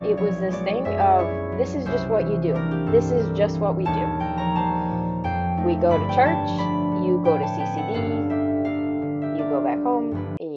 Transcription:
Already playing: B1 F#4 D5
0.17 F#3 E4 C#5
0.48 G#3 B3
0.52 F#4 D5
0.85 F#2 G#4 E5
1.01 F#4 D5
1.18 G#3 B3 E4 C#5
1.52 F#3
1.85 C2 E4 C5
2.20 E3
2.51 G3 A#3 D4
2.56 A#4
2.71 A#3 G4
2.86 G2 C4 A4
3.19 G3 A#3
3.53 E3
3.85 D#1 D#2 C#5 A5
4.20 F3 A#4 G5
4.38 C#5 A#5
4.55 G3 A#3 C5 A5
4.91 A#2
5.24 F2 C5 G5
5.57 A3 D#4
5.89 G1 G2 D5 B5
6.09 B4 G5
6.25 F3 C#5 A5
6.57 A3 D4 D5 B5
6.92 D3
7.25 A2 B4 G5
7.42 C#5 A5
7.59 B3 C#4 B4 G5
7.77 A4 F#5
7.94 G1 G2 A4 F5
8.29 G3 G4 E5
8.64 A#3 D4 A4 F5
9.02 D3
9.22 G4 E5
9.39 A#3 D4 F4 D5
9.76 G3
10.11 G1 G2 F3 A3
10.16 D4 B4

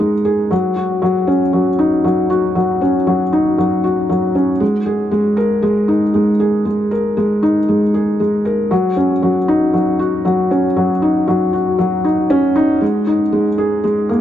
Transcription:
Already playing: D#4 G#4 A#4
0.00 G#3
0.25 G#4
0.51 F#3
0.76 F#4
1.02 F#3
1.27 C#4
1.53 F#3
1.79 D#4
2.04 F#3
2.30 F#4
2.55 F#3
2.81 C#4
3.07 F#3
3.33 D#4
3.58 F#3
3.84 F#4
4.09 F#3
4.35 C#4
4.60 G#3
4.86 G#4
5.11 G#3
5.37 A#4
5.62 G#3
5.88 D#4
6.14 G#3
6.40 G#4
6.65 G#3
6.91 A#4
7.17 G#3
7.43 D#4
7.68 G#3
7.94 G#4
8.20 G#3
8.45 A#4
8.71 F#3
8.97 C#4
9.22 F#3
9.48 D#4
9.74 F#3
9.99 F#4
10.25 F#3
10.51 C#4
10.76 F#3
11.02 D#4
11.28 F#3
11.53 F#4
11.79 F#3
12.04 D#4
12.30 C#4
12.56 D#4
12.81 G#3
13.07 D#4
13.32 G#3
13.58 G#4
13.84 G#3
14.09 A#3

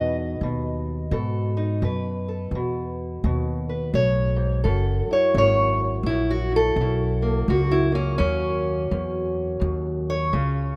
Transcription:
Already playing: E2 B2 D#4 D#5
0.41 D#2 B2
1.11 G#2 B2 A4
1.57 D#4
1.82 F#2 B2 B4
2.28 A4
2.51 E2 B2
3.24 D#2 B2
3.69 B4
3.94 B1 A2 C#5
4.36 G#2
4.64 F#1 F#2 A4
5.08 E4, muted upright bass stroke
5.13 C#5
5.34 G#1 F#2 C#5
6.03 A#1 E4
6.10 F#2
6.30 F#4
6.52 E4
6.56 A4
6.76 B1
6.80 F#2 E4
7.22 A#3
7.48 C#2 F#2 F#4
7.71 E4
7.92 A#3 C#4
8.18 D#2 F#2 C#4
8.91 E2 F#2
9.60 D#2 F#2
10.10 C#5
10.33 C#2 C#3 F4

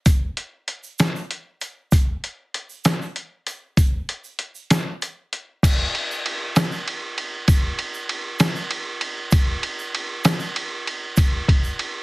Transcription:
0.06 kick, closed hi-hat, shaker
0.37 closed hi-hat
0.68 closed hi-hat
0.83 shaker
0.99 snare, closed hi-hat, shaker
1.16 shaker
1.31 closed hi-hat
1.61 closed hi-hat, shaker
1.92 kick, closed hi-hat, shaker
2.24 closed hi-hat
2.54 closed hi-hat
2.70 shaker
2.85 snare, closed hi-hat, shaker
3.02 shaker
3.16 closed hi-hat
3.47 closed hi-hat, shaker
3.77 kick, closed hi-hat, shaker
4.09 closed hi-hat
4.24 shaker
4.39 closed hi-hat
4.55 shaker
4.70 snare, closed hi-hat, shaker
5.02 closed hi-hat, shaker
5.33 closed hi-hat
5.63 kick, crash, ride, shaker
5.95 ride
6.11 shaker
6.26 ride
6.56 snare, ride, shaker
6.72 shaker
6.88 ride
7.18 ride
7.48 kick, ride, shaker
7.79 ride
7.94 shaker
8.09 ride
8.40 snare, ride, shaker
8.55 shaker
8.71 ride
9.01 ride
9.31 kick, ride, shaker
9.63 ride
9.79 shaker
9.95 ride
10.25 snare, ride, shaker
10.39 shaker
10.56 ride
10.87 ride
11.17 kick, ride, shaker
11.48 kick, ride
11.64 shaker
11.79 ride

